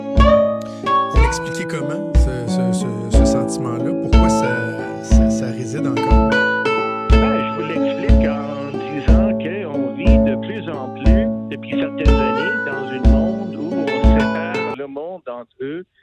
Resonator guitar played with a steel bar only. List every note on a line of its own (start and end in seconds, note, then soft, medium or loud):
0.00 0.19 C#5 medium
0.20 0.86 D#5 medium
0.86 1.18 C#5 medium
1.17 2.44 B4 medium
4.13 4.47 A4 medium
4.47 5.91 B4 medium
5.97 6.27 A4 medium
6.32 6.61 B4 medium
6.65 7.11 A4 medium
7.12 9.05 A4 medium
12.08 12.40 A4 medium
12.40 13.84 B4 medium
13.87 14.19 A4 medium
14.20 14.52 B4 medium
14.54 14.74 A4 medium